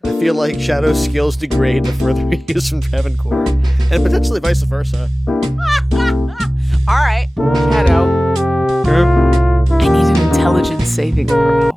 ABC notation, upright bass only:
X:1
M:4/4
L:1/8
Q:"Swing" 1/4=123
K:F
V:1 name="Upright bass" clef=bass
z2 C,,3 z C,,2- | C,, z C,,3 z C,,2- | C,, z C,,3 z C,,2- | C,, z C,,3 z C,,2 |
F,,3 z C,,4 | _E,,3 z B,,,4 |]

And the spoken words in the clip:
I feel like Shadow's skills degrade the further he is from Travancore, and potentially vice versa. All right, Shadow. Huh? I need an intelligence saving throw.